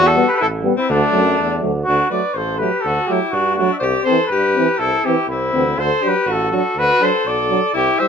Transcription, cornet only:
0.07 0.29 A4 medium
0.28 0.38 A4 medium
0.28 0.32 B4 medium
0.36 0.41 B4 medium
0.42 0.47 A4 medium
0.79 0.91 E4 medium
0.90 1.62 D4 loud
1.84 2.08 F#4 loud
2.11 2.36 D5 medium
2.34 2.57 C5 medium
2.57 2.83 B4 medium
2.81 3.08 A4 loud
3.07 3.32 G4 medium
3.30 3.55 F#4 medium
3.55 3.72 F#4 medium
3.73 3.79 E5 medium
3.77 4.03 D5 loud
4.04 4.26 C5 medium
4.27 4.79 B4 medium
4.78 5.06 A4 medium
5.05 5.28 G4 medium
5.29 5.81 E4 medium
5.79 6.09 C5 loud
6.08 6.33 B4 medium
6.32 6.54 A4 medium
6.56 6.80 A4 medium
6.79 7.05 B4 loud
7.04 7.29 C5 medium
7.27 7.75 D5 medium
7.76 8.01 G4 loud
7.99 8.08 E5 loud

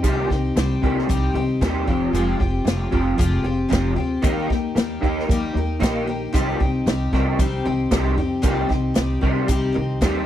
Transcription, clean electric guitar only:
0.03 0.28 C3 medium
0.03 0.29 D#3 medium
0.03 0.29 G3 medium
0.29 0.54 C3 medium
0.29 0.54 D#3 medium
0.56 0.80 C3 medium
0.56 0.80 D#3 medium
0.82 1.07 C3 medium
0.82 1.07 D#3 medium
0.82 1.08 G3 medium
1.09 1.33 C3 medium
1.09 1.33 D#3 medium
1.35 1.59 C3 medium
1.35 1.59 D#3 medium
1.61 1.86 C3 medium
1.61 1.86 D#3 medium
1.61 1.87 G3 loud
1.87 2.12 F2 medium
1.87 2.12 C3 medium
1.87 2.13 F3 loud
2.13 2.38 F2 medium
2.13 2.38 C3 medium
2.13 2.39 F3 medium
2.39 2.63 F2 medium
2.39 2.63 C3 medium
2.65 2.89 F2 medium
2.65 2.89 C3 medium
2.91 3.16 F2 medium
2.91 3.17 C3 medium
2.91 3.17 F3 loud
3.18 3.42 F2 medium
3.18 3.42 C3 medium
3.44 3.68 F2 medium
3.44 3.68 C3 medium
3.69 3.94 F2 medium
3.69 3.95 C3 medium
3.69 3.96 F3 medium
3.96 4.20 F2 medium
3.96 4.21 C3 medium
4.22 4.48 D#3 medium
4.22 4.48 A#3 medium
4.22 4.48 D#4 medium
4.49 4.73 D#3 medium
4.49 4.73 A#3 medium
4.75 4.99 D#3 medium
4.75 4.99 A#3 medium
5.01 5.26 D#3 medium
5.01 5.26 A#3 medium
5.01 5.27 D#4 medium
5.27 5.52 D#3 medium
5.27 5.52 A#3 medium
5.54 5.78 D#3 medium
5.54 5.78 A#3 medium
5.80 6.05 D#3 medium
5.80 6.05 A#3 medium
5.80 6.05 D#4 medium
6.06 6.30 D#3 medium
6.06 6.30 A#3 medium
6.33 6.58 C3 medium
6.33 6.58 D#3 medium
6.33 6.58 G3 medium
6.60 6.84 C3 medium
6.60 6.84 D#3 medium
6.87 7.10 C3 medium
6.87 7.10 D#3 medium
7.13 7.37 C3 medium
7.13 7.38 D#3 medium
7.13 7.38 G3 medium
7.39 7.63 C3 medium
7.39 7.63 D#3 medium
7.65 7.89 C3 medium
7.65 7.89 D#3 medium
7.91 8.16 C3 medium
7.91 8.16 D#3 medium
7.91 8.16 G3 medium
8.17 8.41 C3 medium
8.17 8.41 D#3 medium
8.43 8.67 C3 medium
8.43 8.68 D#3 medium
8.43 8.68 G3 medium
8.69 8.93 C3 medium
8.69 8.93 D#3 medium
8.95 9.19 C3 medium
8.95 9.20 D#3 medium
9.22 9.47 C3 medium
9.22 9.47 D#3 medium
9.22 9.47 G3 medium
9.48 9.72 C3 medium
9.48 9.72 D#3 medium
9.75 9.99 C3 medium
9.75 9.99 D#3 medium
10.02 10.26 C3 medium
10.02 10.26 D#3 medium
10.02 10.26 G3 medium

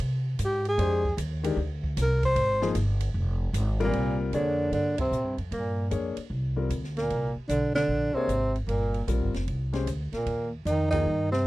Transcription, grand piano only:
0.78 1.01 G#3 medium
0.78 1.02 D4 medium
0.78 1.02 G4 medium
0.78 1.02 C5 medium
1.43 1.56 D#3 medium
1.43 1.56 G#3 medium
1.43 1.56 D4 medium
1.43 1.56 G4 medium
2.62 2.74 F3 medium
2.62 2.74 A#3 medium
2.62 2.74 D#4 medium
2.62 2.74 G#4 medium
3.80 4.30 G3 medium
3.80 4.30 C4 medium
3.80 4.30 F4 medium
3.80 4.30 A#4 loud
4.33 4.93 A#3 medium
4.33 4.94 D4 medium
4.33 4.94 G#4 medium
4.33 4.94 C#5 medium
5.90 6.14 A#3 medium
5.90 6.14 D4 medium
5.90 6.15 G#4 medium
5.90 6.15 C#5 medium
6.56 6.69 G3 medium
6.56 6.69 C4 medium
6.56 6.69 F4 soft
6.56 6.69 A#4 medium
8.15 8.28 A#3 medium
8.15 8.28 D4 medium
8.15 8.28 G#4 medium
8.15 8.28 C#5 medium
9.07 9.32 G3 medium
9.07 9.31 C4 medium
9.07 9.32 F4 medium
9.07 9.32 A#4 medium
9.73 9.86 G#3 medium
9.73 9.86 C#4 medium
9.73 9.86 G4 medium
9.73 9.86 C5 medium
10.92 11.05 F3 medium
10.92 11.05 A#3 medium
10.92 11.05 D#4 medium
10.92 11.05 G#4 medium

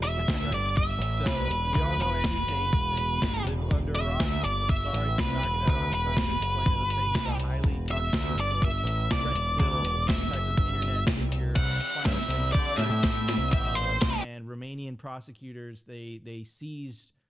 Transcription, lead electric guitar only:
0.03 0.54 E5 medium
0.54 0.77 D5 medium
0.77 1.27 E5 medium
1.27 1.73 B4 medium
1.74 2.00 B4 medium
2.02 3.44 B4 medium
3.95 4.41 E5 medium
4.44 4.67 D5 medium
4.70 5.20 E5 medium
5.20 5.65 B4 medium
5.70 5.91 B4 medium
5.94 7.36 B4 medium
7.91 8.40 E5 loud
8.40 8.64 D5 medium
8.64 9.12 E5 loud
9.12 9.59 D5 medium
9.60 10.08 D5 medium
10.08 11.03 E5 medium
11.56 12.01 F#5 medium
12.06 12.52 E5 medium
12.52 12.77 D5 medium
12.77 13.47 E5 medium
13.52 13.75 E5 medium
13.75 14.21 C5 medium

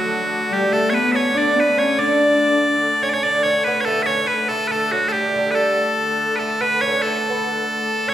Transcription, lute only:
0.00 0.26 F#3 medium
0.52 0.73 G3 medium
0.73 1.14 A3 medium
1.14 1.36 C#4 medium
1.35 1.78 D4 medium
1.77 1.99 C#4 medium
1.98 2.99 D4 medium
3.03 3.13 C#4 medium
3.14 3.25 C#4 medium
3.25 3.47 D4 medium
3.46 3.67 C#4 medium
3.67 3.87 B3 medium
3.87 4.07 A3 medium
4.08 4.23 C#4 medium
4.24 4.29 C#4 medium
4.29 4.50 B3 medium
4.51 4.70 A3 medium
4.71 4.93 A3 medium
4.93 5.12 F#3 medium
5.14 5.28 G3 medium
5.29 5.35 A3 soft
5.36 5.74 G3 medium
6.40 6.61 A3 medium
6.61 6.82 B3 medium
6.82 6.86 C#4 medium
6.88 6.91 C#4 medium
6.92 7.03 C#4 medium
7.04 7.29 A3 medium
7.30 7.49 B3 medium
8.07 8.12 C#4 medium

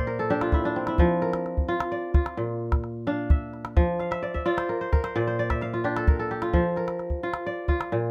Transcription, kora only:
0.00 1.05 A#2 medium
0.00 1.14 C5 medium
0.00 0.94 D5 medium
0.00 0.48 E5 medium
0.00 0.60 F5 medium
0.00 0.43 G5 medium
0.07 1.21 A#4 medium
0.19 1.28 A4 medium
0.30 0.65 D4 medium
0.30 1.72 G4 medium
0.42 0.94 F4 medium
0.54 0.88 E4 medium
0.65 2.33 D4 medium
0.76 2.56 C4 medium
0.88 1.74 E4 medium
0.99 2.44 F3 medium
1.22 2.49 A#4 medium
1.68 2.14 F4 medium
1.92 3.02 D5 medium
2.14 3.37 F4 medium
2.37 3.82 A#2 medium
3.07 4.75 D4 medium
3.07 4.00 F5 medium
3.31 4.06 E5 medium
3.77 5.21 F3 medium
4.00 4.40 F5 medium
4.11 4.34 E5 medium
4.23 4.46 D5 medium
4.34 5.38 E5 medium
4.46 5.56 F4 medium
4.46 5.15 D5 medium
4.57 4.81 C5 medium
4.69 4.92 A#4 medium
4.81 5.03 C5 medium
4.92 6.03 A#4 medium
5.04 5.27 C5 medium
5.16 6.59 A#2 medium
5.16 5.39 D5 medium
5.27 6.46 C5 medium
5.39 6.50 D5 medium
5.50 5.80 E5 medium
5.62 6.62 F5 medium
5.74 6.42 F4 medium
5.84 7.52 D4 medium
5.84 6.30 G4 medium
5.97 6.19 A4 medium
6.08 6.77 A#4 medium
6.19 6.83 A4 medium
6.31 7.72 G4 medium
6.42 7.23 F4 medium
6.54 7.98 F3 medium
6.77 8.04 A#4 medium
7.23 7.68 F4 medium
7.46 8.11 D5 medium
7.69 8.11 F4 medium
7.92 8.11 A#2 medium

